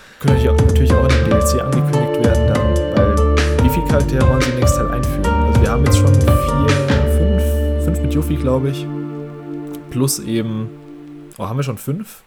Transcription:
0.28 0.58 D2 loud
0.28 3.55 D3 medium
0.28 3.55 D4 medium
0.28 3.55 F4 medium
0.28 3.55 A4 medium
0.28 1.93 A4 loud
0.28 kick loud
0.28 closed hi-hat medium
0.58 0.69 F2 loud
0.58 kick loud
0.58 closed hi-hat medium
0.69 0.89 D2 loud
0.69 closed hi-hat medium
0.90 1.22 D2 loud
0.90 2.55 C5 medium
0.90 1.10 C5 medium
0.90 kick medium
0.90 closed hi-hat medium
1.10 snare loud
1.10 clap medium
1.10 closed hi-hat medium
1.21 1.31 F3 medium
1.31 1.51 D2 loud
1.31 2.96 D5 medium
1.31 kick loud
1.41 closed hi-hat medium
1.72 2.02 D3 loud
1.72 closed hi-hat medium
1.93 3.17 A4 loud
1.93 3.55 D5 loud
1.93 closed hi-hat medium
2.24 2.47 D2 loud
2.24 kick loud
2.24 closed hi-hat medium
2.35 closed hi-hat medium
2.45 2.55 D3 loud
2.55 2.75 D2 loud
2.55 4.20 C5 medium
2.55 kick medium
2.55 cross-stick medium
2.55 closed hi-hat medium
2.76 closed hi-hat medium
2.97 3.56 D2 loud
2.97 4.62 D5 medium
2.97 kick loud
3.17 3.64 A4 medium
3.17 closed hi-hat medium
3.38 snare loud
3.38 clap loud
3.38 open hi-hat medium
3.58 3.89 G1 loud
3.58 6.86 A#3 medium
3.58 6.86 D4 medium
3.58 6.86 G4 medium
3.58 5.24 A#4 loud
3.58 kick loud
3.58 closed hi-hat medium
3.89 4.00 D2 loud
3.89 kick loud
3.89 closed hi-hat medium
4.00 4.20 G1 loud
4.00 closed hi-hat medium
4.21 4.41 G1 loud
4.21 5.86 C5 loud
4.21 4.40 C5 medium
4.21 kick medium
4.21 closed hi-hat medium
4.41 snare loud
4.41 clap medium
4.41 closed hi-hat medium
4.62 5.02 G1 loud
4.62 6.27 D5 medium
4.62 kick loud
4.72 closed hi-hat medium
5.03 5.26 G1 loud
5.03 closed hi-hat medium
5.24 5.54 D2 loud
5.24 6.24 A#4 loud
5.24 6.48 A#4 loud
5.24 closed hi-hat medium
5.55 5.77 G1 loud
5.55 kick loud
5.55 closed hi-hat medium
5.66 closed hi-hat medium
5.76 5.86 D2 loud
5.86 6.19 G2 loud
5.86 7.84 C5 medium
5.86 kick medium
5.86 cross-stick medium
5.86 closed hi-hat medium
6.07 closed hi-hat soft
6.14 6.27 D2 medium
6.14 closed hi-hat medium
6.21 closed hi-hat medium
6.27 6.60 G1 loud
6.27 8.12 D5 medium
6.27 6.86 D5 medium
6.27 kick loud
6.48 6.96 A#4 medium
6.48 closed hi-hat medium
6.59 6.69 G2 loud
6.69 snare loud
6.69 clap loud
6.69 open hi-hat medium
6.90 8.51 D2 loud
6.90 10.44 D3 medium
6.90 10.44 D4 medium
6.90 10.44 F4 medium
6.90 9.09 A4 medium
6.90 10.44 A4 medium
6.90 8.10 D5 loud
6.90 kick loud
6.90 clap medium

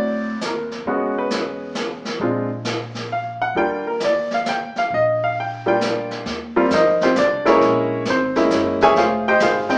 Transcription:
0.00 0.37 D2 medium
0.00 0.78 F#3 medium
0.00 0.78 C4 soft
0.00 0.78 E4 soft
0.00 0.78 F#4 medium
0.00 0.39 D5 medium
0.41 0.83 D#2 medium
0.41 snare medium
0.41 hi-hat pedal medium
0.45 1.14 A#4 medium
0.71 snare soft
0.85 2.16 E2 medium
0.85 2.12 G#3 medium
0.85 2.13 B3 medium
0.85 2.13 C#4 soft
0.85 2.13 F#4 medium
0.85 brush sweep soft
0.85 kick soft
1.18 1.73 B4 medium
1.30 snare medium
1.30 hi-hat pedal soft
1.75 snare medium
1.75 hi-hat pedal soft
2.05 snare soft
2.19 3.51 A#1 medium
2.19 2.48 G#3 medium
2.19 2.48 C4 soft
2.19 2.48 D4 soft
2.19 2.48 F4 soft
2.19 brush sweep soft
2.19 kick soft
2.65 snare medium
2.65 hi-hat pedal soft
2.95 snare soft
3.12 3.41 F5 medium
3.42 3.56 F#5 medium
3.55 4.71 D#2 medium
3.55 3.83 G3 medium
3.55 3.83 A#3 medium
3.55 3.83 D4 medium
3.55 3.83 F4 medium
3.55 3.86 G5 medium
3.55 brush sweep soft
3.55 kick soft
3.87 4.01 A#4 medium
4.00 snare soft
4.00 hi-hat pedal soft
4.04 4.32 D5 medium
4.31 4.47 F5 medium
4.31 snare soft
4.46 4.76 G5 medium
4.46 snare soft
4.46 hi-hat pedal soft
4.75 4.92 F5 medium
4.75 muted upright bass stroke soft
4.75 snare soft
4.90 6.21 A#1 medium
4.90 brush sweep soft
4.90 kick soft
4.94 5.21 D#5 medium
5.24 5.37 F5 medium
5.40 5.67 G5 medium
5.66 6.23 G3 medium
5.66 6.23 A#3 soft
5.66 6.23 D4 soft
5.66 6.23 F4 medium
5.66 6.16 G5 medium
5.81 snare medium
5.81 hi-hat pedal medium
6.11 snare soft
6.26 6.69 D#2 medium
6.26 brush sweep soft
6.26 kick soft
6.26 snare soft
6.56 6.69 G3 medium
6.56 6.69 A#3 medium
6.56 6.69 C4 medium
6.56 6.70 F4 medium
6.70 7.14 F2 medium
6.70 7.01 D#4 medium
6.70 7.01 A#4 medium
6.70 7.01 C5 medium
6.70 7.01 D#5 medium
6.70 kick soft
6.70 snare medium
6.70 hi-hat pedal soft
7.01 7.16 C4 medium
7.01 7.16 F4 medium
7.01 7.16 G4 medium
7.01 7.16 C5 medium
7.01 snare soft
7.15 7.59 C2 medium
7.15 7.46 D4 medium
7.15 7.46 D5 medium
7.15 kick soft
7.15 snare medium
7.15 hi-hat pedal soft
7.45 8.02 G#3 medium
7.45 8.02 A#3 medium
7.45 8.02 C#4 medium
7.45 8.02 E4 medium
7.45 8.03 G#4 medium
7.45 8.03 A#4 medium
7.45 8.02 C#5 medium
7.45 snare soft
7.61 8.04 A#1 medium
7.61 brush sweep soft
7.61 kick soft
7.61 snare soft
8.05 8.49 G#1 medium
8.05 kick soft
8.05 snare medium
8.05 hi-hat pedal soft
8.10 8.37 C4 medium
8.10 8.36 C5 medium
8.35 8.92 G#3 medium
8.35 8.92 A#3 medium
8.35 8.92 C#4 medium
8.35 8.92 E4 medium
8.35 snare soft
8.50 8.93 F#1 medium
8.50 kick soft
8.50 snare medium
8.50 hi-hat pedal soft
8.81 8.96 G#4 medium
8.81 8.96 C#5 medium
8.81 8.96 E5 medium
8.81 8.96 G#5 loud
8.81 snare soft
8.95 9.38 F1 medium
8.95 9.26 F4 medium
8.95 9.25 G#4 medium
8.95 9.25 C5 medium
8.95 9.25 F5 medium
8.95 brush sweep soft
8.95 kick soft
8.95 snare soft
9.28 9.41 G4 medium
9.28 9.41 C5 medium
9.28 9.41 D#5 medium
9.28 9.41 G5 medium
9.40 9.67 G#1 medium
9.40 9.78 F4 medium
9.40 9.78 G#4 medium
9.40 9.78 C5 medium
9.40 9.78 F5 medium
9.40 kick soft
9.40 snare medium
9.40 hi-hat pedal soft
9.69 9.78 G#3 medium
9.69 9.78 C4 medium
9.69 9.78 D#4 medium
9.69 9.78 G5 medium
9.69 muted upright bass stroke soft
9.69 snare soft

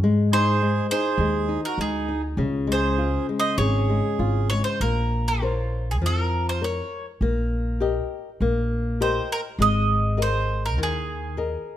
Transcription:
0.01 0.78 G#2 medium
0.01 0.61 G#3 medium
0.32 0.61 D#4 medium
0.32 0.87 G#4 medium
0.32 0.87 C5 loud
0.62 0.90 G#3 medium
0.91 1.19 D#4 medium
0.91 1.61 G#4 medium
0.91 1.65 C5 loud
1.18 1.57 D#2 medium
1.18 1.49 G#3 medium
1.48 1.77 D#4 medium
1.65 1.79 F#4 medium
1.65 1.78 A#4 medium
1.78 2.39 D2 medium
1.78 2.08 G#3 medium
1.78 2.21 D#4 medium
1.78 2.21 G#4 medium
2.08 2.37 D#4 soft
2.37 3.16 C#2 medium
2.37 4.78 C#3 medium
2.67 2.97 G#3 soft
2.72 3.27 G#4 medium
2.72 3.26 C5 medium
2.98 3.27 F4 soft
3.29 3.58 G#3 medium
3.39 3.58 C5 medium
3.39 3.57 D#5 medium
3.58 3.98 G#1 loud
3.58 3.88 G#4 medium
3.58 4.48 G#4 medium
3.58 4.47 C#5 medium
3.90 4.20 G#3 medium
4.19 4.60 G#1 medium
4.19 4.50 F4 medium
4.50 4.81 G#3 soft
4.50 4.64 C#5 medium
4.64 4.81 C5 medium
4.80 6.01 A#1 medium
4.80 5.41 A#3 medium
4.80 5.29 A#4 medium
5.28 5.90 F4 medium
5.42 5.90 A#4 soft
5.42 5.91 C5 soft
5.42 5.91 C#5 soft
5.91 5.96 G#4 medium
6.01 6.80 F2 medium
6.01 6.61 F3 medium
6.06 6.49 A#4 medium
6.49 6.64 C5 medium
6.61 7.10 A#4 soft
6.61 7.10 C#5 soft
6.61 7.05 C#5 medium
7.21 7.99 A#1 medium
7.21 7.80 A#3 medium
7.80 8.29 G4 soft
7.80 8.29 A#4 soft
7.80 8.29 D#5 medium
8.40 9.17 A#1 medium
8.40 8.99 A#3 medium
9.00 9.48 G4 soft
9.00 9.48 A#4 soft
9.00 9.29 C5 medium
9.00 9.48 D#5 medium
9.32 9.40 A#4 medium
9.59 10.77 G#1 loud
9.59 10.17 G#3 medium
9.59 10.21 D#5 loud
10.17 10.65 G#4 medium
10.17 10.65 A#4 soft
10.17 10.66 D#5 medium
10.22 10.65 C5 medium
10.66 10.79 A#4 medium
10.77 11.55 D#2 medium
10.77 11.36 D#3 medium
10.83 11.36 G#4 medium
11.37 11.77 G#4 soft
11.37 11.77 A#4 soft
11.37 11.77 D#5 medium

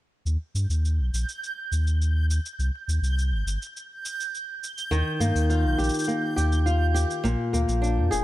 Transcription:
0.25 0.37 D#2 medium
0.25 8.23 G6 medium
0.25 shaker soft
0.54 0.66 G2 medium
0.54 shaker medium
0.69 1.00 D#2 medium
0.69 shaker soft
0.85 shaker soft
0.98 1.10 A#1 medium
1.13 1.25 A#1 medium
1.13 shaker medium
1.29 shaker soft
1.44 shaker soft
1.71 2.39 D#2 medium
1.71 shaker medium
1.87 shaker soft
2.02 shaker soft
2.31 shaker medium
2.46 shaker soft
2.59 2.70 C2 medium
2.59 shaker soft
2.88 2.99 D#2 medium
2.88 shaker medium
3.01 3.33 C2 medium
3.01 shaker soft
3.19 shaker soft
3.31 3.43 G1 medium
3.46 3.57 G1 medium
3.46 shaker medium
3.62 shaker soft
3.77 shaker soft
4.05 shaker medium
4.20 shaker soft
4.35 shaker soft
4.64 shaker medium
4.78 shaker soft
4.91 5.03 D#2 medium
4.91 7.24 D#3 medium
4.91 shaker soft
5.20 5.32 G2 medium
5.20 6.07 A#3 medium
5.20 shaker medium
5.35 5.65 D#2 medium
5.35 shaker soft
5.50 6.65 F4 medium
5.50 shaker soft
5.64 5.76 A#1 medium
5.78 5.91 A#1 medium
5.78 6.35 G4 medium
5.78 shaker soft
5.84 shaker soft
5.89 shaker soft
5.94 shaker soft
5.99 shaker medium
6.04 7.53 A#3 medium
6.04 shaker medium
6.36 7.05 D#2 medium
6.36 6.93 G4 medium
6.36 shaker medium
6.52 shaker soft
6.66 7.81 F4 medium
6.66 shaker soft
6.94 7.30 G4 medium
6.94 shaker medium
7.10 shaker soft
7.24 7.36 A#1 medium
7.24 8.23 A#2 medium
7.24 shaker soft
7.53 7.65 D2 medium
7.53 8.23 A#3 medium
7.53 shaker medium
7.68 7.99 A#1 medium
7.68 shaker soft
7.82 8.23 D4 medium
7.82 shaker soft
7.97 8.09 F2 medium
8.11 8.23 F1 medium
8.11 8.23 G#4 medium
8.11 shaker medium

